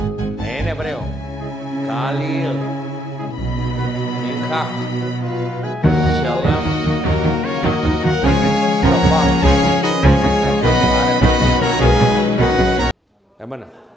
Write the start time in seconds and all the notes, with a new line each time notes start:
Already playing: G#2 C4 F#4 G#4
0.18 G#1 G#2 C4 F#5 G#5
0.39 G#1 G#2 C4 F#5 A5
0.59 G#1 G#2 C4 F#5 G#5
0.79 G#1 G#2 C4 F#5
1.00 C#2 C#3 E4 E5 G#5
1.20 C#4
1.39 C#3 G#3 C#4 E4 G#4
1.60 C#5
1.80 G#4
1.99 C#3 G#3 C#4 E4 G#4
2.20 C#3
2.40 C#4
2.59 C#3 G#3 C#4 E4 G#4
2.79 C#5
2.98 G#4
3.18 C#3 G#3 C#4 E4 G#4
3.37 B1 B2 F#3 D#5 B5
3.58 D#4
3.76 D#3 F#3 B3 F#4 B4
3.98 D#5
4.18 B4
4.37 D#3 F#3 B3 F#4 B4
4.59 B2
4.80 D#4
5.01 D#3 F#3 B3 F#4 B4
5.21 F4 B4 D#5 F5
5.42 B4
5.62 D#3 F#3 G#3 B3 F#4 G#4 B4 E5 G#5
5.83 D#2 D#3 F#3 A#3 F#4 A#4 D#5 F#5
6.03 D#2 D#3 F3 A#3
6.23 F3 F4 G#4 A#4 C#5 F5
6.44 D#2 D#3 F#3 D#4 F#4 A#4 D#5
6.64 D#2 D#3 F3 F#5
6.84 D#2 D#3 F#3 A#4
7.03 D#2 A#2 D#3 F#3 A#3 D#4 F#4 A#4
7.24 D#2 D#3 F3 A#3
7.43 C#3 C#4 F4 A#4 C#5
7.63 D#2 D#3 F#3 D#4 F#4 A#4 D#5
7.84 D#2 D#3 F3 F#5
8.03 D#2 D#3 F#3 F#4 A#4 D#5 F#5
8.22 C#2 C#3 F3 G#3 C#4 G#4 C#5 F5 G#5
8.44 C#2 C#3 D#3 C#4
8.63 F3
8.83 C#2 C#3 F3 A#3 A#4 C#5 F#5 A#5
9.02 C#2 C#3 D#3 C#6
9.22 C#2 C#3 F3 F4
9.41 C#2 C#3 F3 G#3 G#4 C#5 F5 G#5
9.63 C#2 C#3 D#3 C#4
9.83 D#3 D#4 F4 F#4 B4 D#5
10.03 C#2 C#3 F3 G#3 G#4 C#5 F5 G#5
10.23 C#2 C#3 D#3 C#6
10.42 C#2 C#3 F3 F4
10.62 B1 B2 D#3 F#3 B3 C#4 D#4 B4 D#5 F#5 B5
10.82 B1 B2 C#3 F#3
11.02 C#5
11.21 B1 B2 D#3 B3 F#4 B4 D#5 F#5 B5
11.41 B1 B2 C#3 D#5
11.60 B1 B2 D#3 A#3 A#4 C#5 F#5 A#5
11.79 B1 B2 D#3 G#3 G#4 B4 F5 G#5
12.00 B1 B2 C#3 F#3
12.20 C#5
12.39 B1 B2 D#3 F#3 F#4 B4 D#5 F#5
12.58 B1 B2 C#3 D#5
12.77 B1 B2 D#3 A#3 A#4 C#5 F#5 A#5